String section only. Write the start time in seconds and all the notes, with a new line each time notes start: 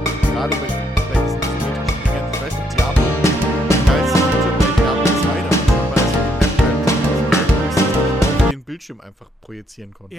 2.97 D3 G3 A#3
3.85 G3 C4
4.58 D4
4.76 F3 G#3 D4
6.60 D3 G3 A#3
7.50 G3 C4
8.23 D4
8.40 F3 G#3 D4